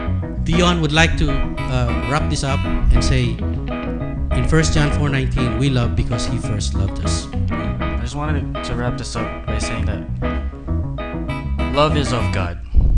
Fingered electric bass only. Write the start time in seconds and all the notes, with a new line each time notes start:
0.07 F#2
0.37 B1
0.52 C#2
0.98 E2
1.13 C#3
1.44 muted fingered electric bass stroke
1.59 C#3
1.75 C#2
2.20 E2
2.35 muted fingered electric bass stroke
2.51 F#2
2.81 B1
2.96 C#2
3.41 E2
3.56 C#3
3.86 muted fingered electric bass stroke
4.01 C#3
4.17 C#2
4.62 E2
4.77 muted fingered electric bass stroke
4.92 F#2
5.22 B1
5.38 C#2
5.84 E2
5.98 C#3
6.28 muted fingered electric bass stroke
6.44 C#3
6.59 C#2
7.05 E2
7.20 muted fingered electric bass stroke
7.35 F#2
7.66 B1
7.82 C#2
8.27 E2
8.42 C#3
8.72 muted fingered electric bass stroke
8.87 C#3
9.32 muted fingered electric bass stroke
9.48 C#2
9.78 E2
10.09 B1
10.24 C#2
10.69 E2
10.84 C#3
11.14 muted fingered electric bass stroke
11.29 C#3
11.44 C#2
11.89 E2
12.05 muted fingered electric bass stroke
12.20 F#2